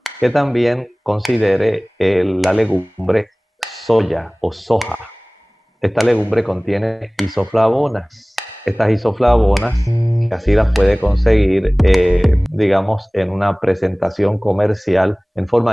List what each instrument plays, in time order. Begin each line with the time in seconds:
0.06 finger snap
1.25 finger snap
2.44 finger snap
3.63 finger snap
4.81 finger snap
6.01 finger snap
7.19 finger snap
8.38 finger snap
9.27 sub bass A#1
9.57 finger snap
9.72 sub bass A#1
9.87 sub bass A#2
10.46 sub bass G#1
10.61 sub bass A#1
10.76 finger snap
11.05 sub bass A#1
11.65 sub bass F#1
11.80 kick
11.94 finger snap
12.09 sub bass F#1
12.24 sub bass F#2, kick